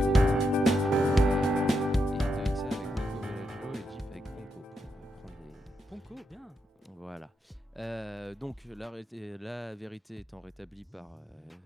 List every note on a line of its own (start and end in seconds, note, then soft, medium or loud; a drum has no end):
0.00 1.17 G2 medium
0.00 2.93 D3 medium
0.00 2.93 B3 medium
0.00 0.14 D4 medium
0.00 0.15 G4 medium
0.00 7.29 G4 medium
0.00 0.15 B4 medium
0.00 0.16 G5 medium
0.00 shaker medium
0.14 0.34 A1 loud
0.14 0.39 D4 medium
0.14 0.40 G4 medium
0.14 0.40 B4 medium
0.14 0.40 G5 medium
0.14 kick medium
0.14 closed hi-hat medium
0.14 shaker medium
0.28 shaker soft
0.40 closed hi-hat medium
0.40 shaker medium
0.53 0.78 D4 medium
0.53 0.78 G4 medium
0.53 0.78 B4 medium
0.53 0.78 G5 loud
0.53 shaker soft
0.66 0.85 G1 medium
0.66 snare loud
0.66 closed hi-hat medium
0.66 tambourine medium
0.66 shaker medium
0.79 shaker medium
0.91 1.17 F1 loud
0.91 1.08 D4 medium
0.91 1.08 G4 medium
0.91 1.08 B4 medium
0.91 1.09 G5 loud
0.91 open hi-hat medium
1.05 shaker soft
1.17 1.37 G1 loud
1.17 1.90 G2 medium
1.17 1.42 D4 medium
1.17 1.42 G4 medium
1.17 1.42 B4 medium
1.17 1.42 G5 loud
1.17 kick medium
1.17 closed hi-hat medium
1.17 shaker medium
1.30 shaker medium
1.43 1.62 G1 loud
1.43 closed hi-hat medium
1.43 shaker soft
1.55 1.72 D4 medium
1.55 1.72 G4 medium
1.55 1.72 B4 medium
1.55 1.73 G5 medium
1.55 shaker medium
1.69 1.88 G1 medium
1.69 snare loud
1.69 closed hi-hat loud
1.69 tambourine medium
1.69 shaker medium
1.81 2.06 D4 medium
1.81 2.06 G4 medium
1.81 2.06 B4 medium
1.81 2.06 G5 medium
1.81 shaker soft
1.94 2.18 D5 medium
1.94 kick loud
1.94 closed hi-hat medium
1.94 shaker soft
2.07 shaker medium
2.19 2.39 A1 loud
2.19 2.44 D4 medium
2.19 2.44 G4 medium
2.19 2.45 B4 medium
2.19 2.45 D5 medium
2.19 2.44 F5 medium
2.19 kick medium
2.19 closed hi-hat medium
2.19 shaker medium
2.33 shaker soft
2.45 2.69 G5 medium
2.45 kick medium
2.45 closed hi-hat medium
2.45 shaker medium
2.58 2.83 D4 medium
2.58 2.83 G4 medium
2.58 2.83 B4 medium
2.58 2.83 A5 medium
2.58 shaker soft
2.71 2.95 B5 medium
2.71 snare loud
2.71 closed hi-hat medium
2.71 tambourine medium
2.71 shaker medium
2.84 2.94 B1 medium
2.84 closed hi-hat medium
2.84 shaker medium
2.96 3.07 A1 loud
2.96 3.70 A2 medium
2.96 7.29 C3 medium
2.96 7.29 A3 medium
2.96 3.48 E4 loud
2.96 3.48 A4 medium
2.96 3.48 C5 medium
2.96 3.48 G5 loud
2.96 3.21 C6 medium
2.96 kick loud
2.96 open hi-hat medium
3.10 3.19 G1 medium
3.10 shaker soft
3.23 3.42 A1 loud
3.23 closed hi-hat medium
3.23 shaker medium
3.36 shaker medium
3.48 3.68 A1 loud
3.48 closed hi-hat medium
3.48 shaker soft
3.61 3.77 E4 medium
3.61 3.77 A4 medium
3.61 3.78 C5 medium
3.61 3.78 A5 medium
3.61 shaker medium
3.74 3.93 D2 medium
3.74 snare loud
3.74 closed hi-hat loud
3.74 tambourine medium
3.74 shaker medium
3.86 4.11 E4 medium
3.86 4.11 A4 medium
3.86 4.11 C5 medium
3.86 4.12 G5 medium
3.86 shaker medium
4.00 kick medium
4.00 closed hi-hat medium
4.00 shaker soft
4.13 shaker medium
4.25 4.45 C2 loud
4.25 4.50 E4 medium
4.25 4.50 A4 medium
4.25 4.50 C5 medium
4.25 4.50 G5 medium
4.25 kick medium
4.25 closed hi-hat medium
4.25 shaker medium
4.38 shaker soft
4.51 closed hi-hat medium
4.51 shaker medium
4.63 4.88 E4 medium
4.63 4.88 A4 medium
4.63 4.88 C5 medium
4.63 4.89 G5 medium
4.63 shaker soft
4.76 4.96 G1 medium
4.76 snare loud
4.76 closed hi-hat medium
4.76 tambourine medium
4.76 shaker medium
4.89 shaker medium
5.02 5.21 G1 medium
5.02 5.75 A2 medium
5.02 5.18 E4 medium
5.02 5.19 A4 medium
5.02 5.19 C5 medium
5.02 5.19 G5 medium
5.02 open hi-hat medium
5.15 shaker soft
5.27 5.47 A1 loud
5.27 5.39 E3 medium
5.27 5.39 C4 medium
5.27 5.52 E4 medium
5.27 5.39 G4 loud
5.27 5.52 A4 medium
5.27 5.52 C5 medium
5.27 5.53 A5 medium
5.27 kick loud
5.27 closed hi-hat medium
5.27 shaker medium
5.41 shaker soft
5.54 5.73 A1 loud
5.54 closed hi-hat medium
5.54 shaker soft
5.66 5.82 E4 medium
5.66 5.83 A4 medium
5.66 5.83 C5 medium
5.66 5.83 G5 medium
5.66 kick medium
5.66 shaker medium
5.79 5.98 G1 medium
5.79 snare loud
5.79 closed hi-hat loud
5.79 tambourine medium
5.79 shaker medium
5.91 6.16 E4 medium
5.91 6.16 A4 medium
5.91 6.17 C5 medium
5.91 6.17 G5 medium
5.91 shaker soft
6.05 6.27 E3 loud
6.05 6.27 C4 medium
6.05 6.26 G4 loud
6.05 kick medium
6.05 closed hi-hat medium
6.05 shaker soft
6.18 shaker medium
6.30 6.50 A1 loud
6.30 6.55 E4 medium
6.30 6.55 A4 medium
6.30 6.55 C5 medium
6.30 6.55 G5 medium
6.30 kick medium
6.30 closed hi-hat medium
6.30 shaker medium
6.43 shaker soft
6.56 6.80 A5 medium
6.56 kick medium
6.56 closed hi-hat medium
6.56 shaker medium
6.69 6.93 E4 medium
6.69 6.94 A4 medium
6.69 6.94 C5 medium
6.69 6.94 E5 medium
6.69 shaker soft
6.81 7.06 G5 medium
6.81 snare loud
6.81 closed hi-hat medium
6.81 tambourine medium
6.81 shaker medium
6.94 7.04 C2 medium
6.94 shaker medium
7.07 7.17 F1 medium
7.07 7.24 E4 medium
7.07 7.24 A4 medium
7.07 7.24 C5 medium
7.07 7.31 E5 medium
7.07 7.24 G5 medium
7.07 open hi-hat medium
7.07 shaker soft
7.20 7.30 G1 medium
7.20 shaker soft